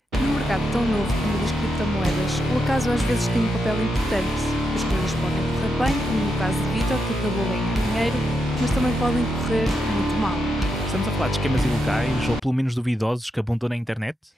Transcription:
0.13 1.05 D1 loud
0.13 1.08 D2 medium
0.13 1.08 A2 loud
0.13 1.08 D3 loud
0.13 kick loud
0.13 open hi-hat medium
1.08 2.00 D#1 loud
1.08 2.03 D#2 loud
1.08 2.03 A#2 loud
1.08 2.03 D#3 loud
1.08 kick loud
1.08 open hi-hat medium
2.04 2.96 D1 loud
2.04 2.99 D2 medium
2.04 2.99 A2 loud
2.04 3.00 D3 loud
2.04 kick medium
2.04 snare loud
2.04 open hi-hat medium
2.99 3.91 A#1 medium
2.99 3.93 A#2 loud
2.99 3.93 F3 loud
2.99 3.94 A#3 loud
2.99 kick loud
2.99 open hi-hat medium
3.94 4.86 D1 loud
3.94 4.88 D2 loud
3.94 4.89 A2 medium
3.94 4.89 D3 loud
3.94 kick loud
3.94 open hi-hat medium
4.75 snare soft
4.89 5.82 D#1 medium
4.89 5.84 D#2 loud
4.89 5.84 A#2 loud
4.89 5.84 D#3 loud
4.89 kick loud
4.89 open hi-hat medium
5.84 6.77 D1 loud
5.84 6.79 D2 loud
5.84 6.79 A2 loud
5.84 6.80 D3 loud
5.84 kick loud
5.84 snare loud
5.84 open hi-hat medium
6.80 7.72 A#1 medium
6.80 7.74 A#2 loud
6.80 7.75 F3 loud
6.80 7.75 A#3 loud
6.80 kick loud
6.80 open hi-hat medium
7.74 8.67 D1 loud
7.74 8.69 D2 medium
7.74 8.70 A2 loud
7.74 8.70 D3 loud
7.74 kick loud
7.74 open hi-hat medium
8.56 snare soft
8.71 9.62 D#1 loud
8.71 9.65 D#2 medium
8.71 9.66 A#2 loud
8.71 9.66 D#3 loud
8.71 kick medium
8.71 open hi-hat medium
9.66 10.58 D1 medium
9.66 10.60 D2 loud
9.66 10.61 A2 loud
9.66 10.61 D3 loud
9.66 kick loud
9.66 snare loud
9.66 open hi-hat medium
10.61 11.53 G1 loud
10.61 11.56 G2 medium
10.61 11.56 D3 loud
10.61 11.56 G3 loud
10.61 kick loud
10.61 open hi-hat medium
11.57 12.40 D1 medium
11.57 12.40 D2 medium
11.57 12.40 A2 loud
11.57 12.40 D3 loud
11.57 kick loud
11.57 open hi-hat medium

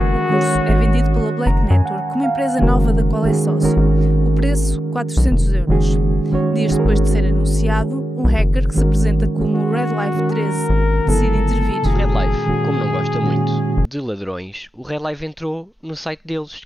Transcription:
0.00 0.16 F#1 loud
0.00 0.26 D#3 medium
0.00 0.27 G#3 medium
0.00 0.27 C#4 medium
0.00 0.28 F#4 medium
0.00 1.42 F#4 loud
0.00 0.32 A#4 medium
0.29 1.76 D#3 medium
0.29 1.77 G#3 medium
0.29 1.77 C#4 medium
0.29 1.78 F#4 medium
0.33 1.79 C#5 medium
0.55 0.60 G#1 soft
0.69 1.20 G#1 medium
1.46 1.66 F#1 loud
1.46 1.69 A#5 medium
1.70 1.82 F#2 loud
1.70 1.84 G#5 medium
1.85 2.21 F#5 medium
2.23 2.59 F5 medium
2.59 3.12 F#1 medium
2.59 3.18 D#3 medium
2.59 3.19 G#3 medium
2.59 3.19 C#4 medium
2.59 3.20 F#4 medium
2.63 3.20 A#4 medium
3.22 3.30 G#1 soft
3.22 3.58 D#3 medium
3.22 3.59 G#3 medium
3.22 3.60 C#4 medium
3.22 3.60 F#4 medium
3.27 3.61 G#4 medium
3.60 3.68 G#1 soft
3.60 5.03 D#3 medium
3.60 5.04 G#3 medium
3.60 5.04 C#4 medium
3.60 5.05 F#4 medium
3.65 5.05 A#4 medium
3.77 4.74 G#1 medium
5.17 5.28 B1 medium
5.31 5.62 F1 medium
5.67 6.20 F#1 medium
5.67 6.26 D#3 medium
5.67 6.27 G#3 medium
5.67 6.27 C#4 medium
5.67 6.28 F#4 medium
5.72 6.28 G#4 medium
6.30 6.38 G#1 soft
6.30 6.66 D#3 medium
6.30 6.67 G#3 medium
6.30 6.67 C#4 medium
6.30 6.68 F#4 medium
6.35 6.68 C#5 medium
6.68 6.76 G#1 soft
6.68 8.11 D#3 medium
6.68 8.12 G#3 medium
6.68 8.12 C#4 medium
6.68 8.13 F#4 medium
6.73 6.76 G#4 medium
6.80 8.17 A#4 medium
6.85 7.82 G#1 medium
8.24 8.36 B1 medium
8.38 8.69 F#1 medium
8.74 9.28 G#1 medium
8.74 9.33 D#3 medium
8.74 9.34 G#3 medium
8.74 9.35 C#4 medium
8.74 9.35 F#4 medium
8.78 9.36 A#4 medium
9.37 9.45 G#1 soft
9.37 10.09 D#3 medium
9.37 10.09 G#3 medium
9.37 10.10 C#4 medium
9.37 10.11 F#4 soft
9.41 10.11 G#4 medium
9.54 10.32 F#4 medium
10.14 11.06 D#3 medium
10.14 11.07 G#3 medium
10.14 11.07 C#4 soft
10.14 11.08 F#4 soft
10.19 11.08 A#4 medium
10.31 11.10 A#4 medium
10.70 11.00 G#1 medium
11.05 11.70 G1 medium
11.05 11.80 C#3 medium
11.05 11.80 F#3 medium
11.05 11.81 B3 medium
11.05 11.81 E4 medium
11.05 11.87 A4 medium
11.10 11.82 A4 medium
11.82 12.35 F#1 medium
11.82 12.41 A#2 medium
11.82 12.42 D#3 medium
11.82 12.42 G#3 medium
11.82 12.43 C#4 medium
11.82 13.85 G#4 medium
11.87 11.93 F4 medium
11.93 12.47 F#4 medium
12.45 12.53 F#1 soft
12.45 13.17 A#2 medium
12.45 13.17 D#3 medium
12.45 13.18 G#3 soft
12.45 13.18 C#4 medium
12.49 13.19 F#4 medium
13.22 13.85 A#2 medium
13.22 13.85 D#3 medium
13.22 13.85 G#3 medium
13.22 13.85 C#4 medium
13.26 13.85 F#4 medium
13.77 13.85 F#1 medium

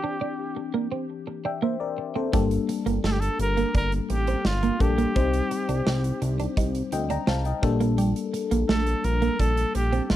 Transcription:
0.00 0.28 E3 medium
0.00 0.28 C4 medium
0.00 0.29 D4 medium
0.00 0.16 D4 medium
0.00 0.29 G4 medium
0.00 0.57 G4 medium
0.21 0.34 D4 medium
0.57 muted clean electric guitar stroke soft
0.74 0.86 A#3 medium
0.92 1.04 C4 medium
1.27 muted clean electric guitar stroke soft
1.45 1.57 D4 medium
1.45 1.62 E5 medium
1.45 1.62 G5 medium
1.62 1.75 A#3 medium
1.62 1.80 C5 medium
1.62 1.80 E5 medium
1.80 2.14 A#4 medium
1.80 2.14 D5 medium
1.98 muted clean electric guitar stroke soft
2.16 2.28 C4 medium
2.16 2.33 A4 soft
2.16 2.49 C5 medium
2.33 2.59 G1 medium
2.33 3.41 G3 medium
2.33 2.46 G3 medium
2.33 3.41 A#3 medium
2.33 3.41 D4 medium
2.33 3.41 A4 medium
2.33 kick loud
2.33 closed hi-hat medium
2.51 closed hi-hat medium
2.69 muted clean electric guitar stroke soft
2.69 closed hi-hat medium
2.86 2.99 G1 medium
2.86 2.98 A#3 medium
2.86 closed hi-hat soft
3.04 3.29 G1 medium
3.04 3.16 A3 medium
3.04 3.14 A4 medium
3.04 snare medium
3.12 3.22 G4 medium
3.20 3.40 A4 medium
3.20 closed hi-hat medium
3.39 3.65 G1 medium
3.39 3.73 A#4 medium
3.39 muted clean electric guitar stroke soft
3.39 closed hi-hat medium
3.57 3.69 A#3 medium
3.57 closed hi-hat soft
3.75 4.00 G1 loud
3.75 3.87 D4 medium
3.75 3.92 A#4 loud
3.75 kick medium
3.75 closed hi-hat medium
3.92 closed hi-hat soft
4.10 4.36 A1 medium
4.10 4.48 G4 medium
4.10 muted clean electric guitar stroke soft
4.10 closed hi-hat medium
4.27 4.40 C4 medium
4.27 closed hi-hat soft
4.45 4.71 G1 loud
4.45 4.83 F4 medium
4.45 snare medium
4.63 4.75 A#3 medium
4.63 closed hi-hat soft
4.80 5.06 A#1 medium
4.80 5.07 G3 medium
4.80 5.07 A#3 medium
4.80 5.07 D4 medium
4.80 6.22 G4 medium
4.80 5.08 A4 medium
4.80 muted clean electric guitar stroke soft
4.80 kick medium
4.80 closed hi-hat medium
4.98 5.10 A#3 medium
4.98 closed hi-hat medium
5.15 5.41 C2 loud
5.15 6.23 G3 medium
5.15 5.28 C4 medium
5.15 6.24 C4 medium
5.15 6.24 D#4 medium
5.15 6.24 C5 medium
5.15 kick loud
5.15 closed hi-hat medium
5.33 closed hi-hat medium
5.51 muted clean electric guitar stroke soft
5.51 closed hi-hat medium
5.69 5.82 C2 medium
5.69 5.81 D4 medium
5.69 closed hi-hat soft
5.87 6.12 C2 medium
5.87 5.99 C4 medium
5.87 snare medium
6.04 closed hi-hat medium
6.22 6.47 C2 loud
6.22 muted clean electric guitar stroke soft
6.22 closed hi-hat medium
6.40 6.52 D4 medium
6.40 closed hi-hat soft
6.57 6.83 C2 medium
6.57 6.70 D#4 medium
6.57 kick medium
6.57 closed hi-hat medium
6.75 closed hi-hat soft
6.92 7.18 D2 medium
6.92 7.10 D#5 soft
6.92 7.09 G5 medium
6.92 muted clean electric guitar stroke soft
6.92 closed hi-hat medium
7.10 7.22 D4 medium
7.10 7.27 G5 medium
7.10 7.27 A#5 medium
7.10 closed hi-hat soft
7.27 7.53 C2 medium
7.27 7.40 C4 medium
7.27 7.45 F5 medium
7.27 7.45 A5 medium
7.27 snare medium
7.45 7.79 D#5 soft
7.45 7.79 G5 medium
7.45 closed hi-hat soft
7.62 8.14 A#1 loud
7.62 8.76 G3 medium
7.62 8.76 A#3 medium
7.62 8.76 D4 medium
7.62 8.76 A4 loud
7.62 muted clean electric guitar stroke soft
7.62 kick loud
7.62 closed hi-hat medium
7.81 7.93 A#3 medium
7.81 closed hi-hat medium
7.98 8.10 G3 medium
7.98 closed hi-hat medium
8.16 closed hi-hat medium
8.34 muted clean electric guitar stroke soft
8.34 closed hi-hat medium
8.51 8.64 A#1 medium
8.51 8.64 A#3 medium
8.51 closed hi-hat soft
8.69 8.95 A#1 loud
8.69 8.81 A3 medium
8.69 9.06 A4 medium
8.69 snare medium
8.87 closed hi-hat medium
9.04 9.30 A#1 medium
9.04 9.42 A#4 medium
9.04 muted clean electric guitar stroke soft
9.04 closed hi-hat medium
9.22 9.34 A#3 medium
9.22 closed hi-hat soft
9.39 9.65 A#1 loud
9.39 9.52 D4 medium
9.39 9.75 A4 loud
9.39 kick medium
9.39 closed hi-hat medium
9.57 closed hi-hat soft
9.75 10.00 A#1 medium
9.75 10.05 G4 medium
9.75 muted clean electric guitar stroke soft
9.75 closed hi-hat medium
9.92 10.05 C4 medium
9.92 closed hi-hat soft
10.05 10.12 G4 medium
10.10 10.15 A#1 medium
10.10 10.15 F4 medium
10.10 snare medium

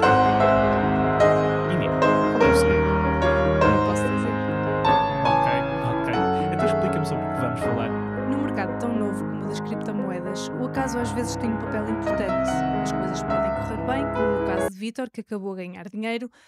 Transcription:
0.02 2.39 G#1 medium
0.02 2.39 G#2 medium
0.02 0.40 C5 medium
0.02 0.43 F#5 loud
0.25 0.56 G#3 medium
0.40 0.75 C4 medium
0.40 1.17 G#4 medium
0.40 1.21 E5 medium
0.63 0.95 G#3 medium
0.82 1.14 D#3 medium
1.03 1.35 G#3 medium
1.20 1.55 D#3 medium
1.20 1.98 G#4 medium
1.20 2.01 D#5 loud
1.44 1.75 G#3 medium
1.65 1.96 D#3 medium
1.85 2.16 C4 soft
2.02 2.36 G#3 medium
2.02 2.40 D#4 medium
2.02 2.42 C5 loud
2.24 2.43 D#3 medium
2.40 3.61 D#1 medium
2.40 3.03 C#4 medium
2.40 3.23 A#4 loud
2.44 3.61 D#2 medium
2.65 2.97 D#3 medium
2.85 3.17 G3 medium
3.05 3.37 C#4 medium
3.22 3.56 G3 medium
3.22 3.60 F4 medium
3.22 3.63 C#5 loud
3.45 3.64 D#3 medium
3.61 4.83 G#2 medium
3.61 4.82 D#4 medium
3.61 4.86 C5 loud
3.86 4.17 G#3 soft
4.05 4.37 C4 medium
4.25 4.58 G#3 medium
4.48 4.80 D#3 medium
4.67 4.87 G#3 medium
4.85 6.13 A1 medium
4.85 5.25 C#5 medium
4.85 5.28 A5 medium
5.09 5.42 C#3 soft
5.25 5.63 E3 soft
5.25 6.11 C#5 medium
5.25 6.14 G#5 medium
5.52 5.85 C#4 medium
5.72 6.07 E3 soft
5.92 6.15 E4 medium
6.13 7.60 F#2 medium
6.13 6.58 A4 medium
6.13 6.61 F#5 medium
6.40 6.77 D#3 soft
6.59 7.02 A3 soft
6.59 7.59 G#4 medium
6.59 7.62 E5 medium
6.88 7.28 C#4 soft
7.13 7.54 D#4 soft
7.37 7.64 C#4 soft
7.61 10.71 G#1 soft
7.61 10.72 G#2 soft
7.61 10.20 G#4 medium
7.61 10.24 D#5 medium
7.89 8.31 G#3 soft
8.17 8.58 C4 soft
8.44 8.84 D#4 soft
8.69 9.09 C4 soft
8.95 9.35 G#3 soft
9.21 9.61 D#3 soft
9.45 9.87 G#3 soft
9.72 10.15 D#4 soft
9.98 10.41 C4 soft
10.26 10.66 G#3 soft
10.53 10.76 D#3 soft
10.76 12.05 C#2 medium
10.99 11.35 G#2 soft
11.22 11.57 E3 soft
11.44 11.79 G#3 soft
11.66 12.01 C#4 soft
11.88 12.09 E4 soft
12.06 13.30 C2 medium
12.06 12.28 D#5 medium
12.29 12.63 C3 soft
12.29 12.50 E5 medium
12.48 13.32 F#5 medium
12.52 12.84 D#3 soft
12.73 13.05 G#3 soft
12.92 13.25 D#4 soft
13.12 13.33 G#3 soft
13.28 14.68 C#2 medium
13.28 14.15 E5 medium
13.55 13.88 G#2 soft
13.77 14.09 E3 soft
13.98 14.30 G#3 soft
14.15 14.51 G#4 soft
14.15 14.58 B4 medium
14.40 14.68 E4 soft
14.57 14.68 G#4 soft
14.57 14.68 C#5 medium

